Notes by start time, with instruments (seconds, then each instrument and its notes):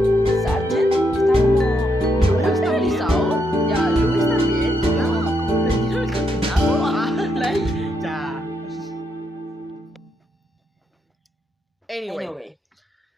Already playing: upright bass A1, nylon-string guitar A3, violin section C4 A4 B4 G5, vibraphone G4
0.04 closed hi-hat
0.25 nylon-string guitar C4 G4 B4, vibraphone A4, kick, cross-stick, closed hi-hat
0.47 upright bass E2, nylon-string guitar E3, kick, closed hi-hat
0.69 nylon-string guitar C4 G4 B4, vibraphone G4, closed hi-hat
0.91 tine electric piano G5, cross-stick, closed hi-hat
0.95 vibraphone E4
1.13 vibraphone G4, kick, closed hi-hat
1.34 upright bass B1, nylon-string guitar B2 A3 D#4 G4, violin section D#4 G4, kick, cross-stick, closed hi-hat
1.56 closed hi-hat
1.60 vibraphone A4
1.78 closed hi-hat
2.00 nylon-string guitar A3 D#4 G4, vibraphone B4, kick, closed hi-hat
2.22 upright bass F#2, kick, cross-stick, closed hi-hat
2.43 nylon-string guitar A3 D#4 G4, vibraphone A4, tine electric piano F#5, closed hi-hat
2.65 vibraphone B3, closed hi-hat
2.87 vibraphone D#4, kick, closed hi-hat
3.09 upright bass E2, nylon-string guitar E3 A3 D4 G4, violin section G3 D4 F#6, vibraphone F#4, kick, cross-stick, closed hi-hat
3.31 tine electric piano A5, closed hi-hat
3.52 nylon-string guitar A3 D4 G4, closed hi-hat
3.74 vibraphone E4, kick, cross-stick, closed hi-hat
3.96 upright bass B1, nylon-string guitar B2, kick, closed hi-hat
4.17 nylon-string guitar A3 D4 G4, closed hi-hat
4.38 cross-stick, closed hi-hat
4.61 kick, closed hi-hat
4.83 upright bass E2, nylon-string guitar E3 A3 D4 G4, kick, cross-stick, closed hi-hat
5.05 closed hi-hat
5.26 tine electric piano G5, closed hi-hat
5.48 nylon-string guitar A3 D4 G4, kick, closed hi-hat
5.69 upright bass B1, nylon-string guitar B2, kick, cross-stick, closed hi-hat
5.91 closed hi-hat
6.13 nylon-string guitar A3 D4 G4, snare
6.27 snare
6.42 snare
6.55 upright bass E2, nylon-string guitar E3 A3, violin section D4 G4 A4, vibraphone E4, tine electric piano G5, kick, crash
6.60 nylon-string guitar D4 G4
7.43 mid tom
7.55 floor tom
7.65 kick